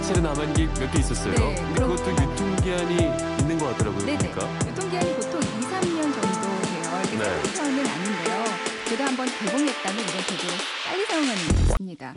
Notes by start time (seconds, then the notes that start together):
Already playing: E2 E3 D4 E4 G4, riser
0.15 kick, closed hi-hat
0.35 closed hi-hat
0.55 kick, closed hi-hat
0.76 closed hi-hat
0.96 kick, closed hi-hat
1.16 closed hi-hat
1.36 kick, closed hi-hat
1.57 closed hi-hat
1.77 B3 E4 B4, kick, closed hi-hat
1.97 closed hi-hat
2.18 kick, closed hi-hat
2.38 closed hi-hat
2.58 kick, closed hi-hat
2.78 closed hi-hat
2.99 E4 E5, kick, closed hi-hat
3.19 closed hi-hat
3.39 kick, closed hi-hat
3.59 closed hi-hat
3.80 kick, closed hi-hat
4.00 closed hi-hat
4.20 kick, closed hi-hat
4.41 closed hi-hat
4.61 kick, closed hi-hat
4.81 closed hi-hat
5.01 A2 C4 A4 C5, kick, snare, closed hi-hat
5.22 closed hi-hat, shaker
5.42 kick, snare, closed hi-hat
5.62 closed hi-hat
5.82 kick, snare, closed hi-hat
6.03 closed hi-hat
6.23 A3 A4, kick, snare, closed hi-hat
6.34 shaker
6.43 closed hi-hat
6.63 kick, snare, closed hi-hat
6.84 closed hi-hat, shaker
7.04 kick, snare, closed hi-hat
7.24 closed hi-hat
7.45 kick, snare, closed hi-hat
7.55 shaker
7.65 closed hi-hat
7.85 kick, snare, closed hi-hat
8.05 closed hi-hat
8.26 A3 A4, kick, snare, closed hi-hat
8.46 snare, closed hi-hat, shaker
8.66 kick, snare, closed hi-hat
8.86 snare, closed hi-hat
9.07 kick, snare, closed hi-hat
9.27 snare, closed hi-hat
9.47 D4 D5, kick, snare, closed hi-hat
9.58 shaker
9.67 snare, closed hi-hat
9.88 kick, snare, closed hi-hat, noise sweep
9.98 snare
10.08 snare, closed hi-hat, shaker
10.19 snare
10.28 kick, snare, closed hi-hat
10.39 snare
10.49 snare, closed hi-hat
10.59 snare
11.09 snare
11.23 snare
11.36 snare
11.50 E1, kick, closed hi-hat, crash, sub drop
11.70 E1, closed hi-hat, shaker